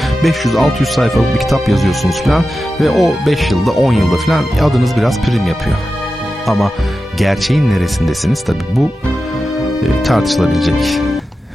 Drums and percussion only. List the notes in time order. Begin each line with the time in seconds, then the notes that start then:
0.03 taiko
2.28 taiko
3.40 taiko
4.53 taiko
5.66 taiko
6.79 taiko
7.92 taiko
9.04 taiko
9.89 taiko
10.73 taiko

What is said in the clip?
500-600 sayfalık bir kitap yazıyorsunuz filan ve o 5 yılda 10 yılda filan adınız biraz prim yapıyor. Ama gerçeğin neresindesiniz? Tabi bu e, tartışılabilecek